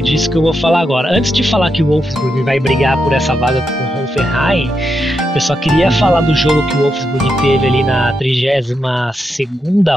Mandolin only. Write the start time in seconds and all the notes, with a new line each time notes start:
2.16 C6
2.67 A#5
3.47 G5
3.67 G5
4.18 F5
5.18 G5
5.69 A5
6.49 C6
6.70 C6
7.20 D6
7.29 C6
7.38 D6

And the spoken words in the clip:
disso que eu vou falar agora. Antes de falar que o Wolfsburg vai brigar por essa vaga com o Hoffenheim, eu só queria Uhum. falar do jogo que o Wolfsburg teve ali na 32ª